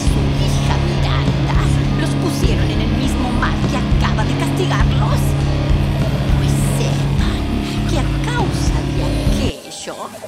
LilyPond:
<<
  \new Staff \with { instrumentName = "Distorted electric guitar" } { \clef bass \time 4/4 \key cis \minor \tempo 4 = 101 <cis, gis, cis>2~ <cis, gis, cis>8 <cis, gis, cis>8 <cis, gis, cis>4 | <cis, gis, cis>2~ <cis, gis, cis>8 <cis, gis, cis>8 <cis, gis, cis>4 | <cis, gis, cis>2~ <cis, gis, cis>8 <cis, gis, cis>8 <cis, gis, cis>4 | <cis, gis, cis>2.~ <cis, gis, cis>8 <cis, gis, cis>8 | }
  \new Staff \with { instrumentName = "Distorted electric guitar" } { \clef bass \time 4/4 \key cis \minor <cis, gis, cis>1 | <cis, gis, cis>1 | <cis, gis, cis>1 | <cis, gis, cis>2.~ <cis, gis, cis>8 <cis, gis, cis>8 | }
  \new Staff \with { instrumentName = "Fingered electric bass" } { \clef bass \time 4/4 \key cis \minor cis,,8 e,,8 cis,,8 e,,8 b,,8 cis,,8 fis,,4 | cis,,8 e,,8 cis,,8 e,,8 b,,8 cis,,8 fis,,4 | cis,,8 e,,8 cis,,8 e,,8 b,,8 cis,,8 fis,,4 | cis,,4 gis,,4 b,,4 gis,,8 e,,8 | }
  \new DrumStaff \with { instrumentName = "Drums" } \drummode { \time 4/4 <cymc bd>4 cymc4 <cymc sn>8 bd8 cymc4 | <cymc bd>4 cymc4 <cymc sn>8 bd8 <cymc sn>4 | <cymc bd>4 cymc8 bd8 <cymc sn>8 bd8 cymc8 sn16 tomfh16 | <hho bd>4 hho4 <hho sn>8 bd8 hho8 bd8 | }
>>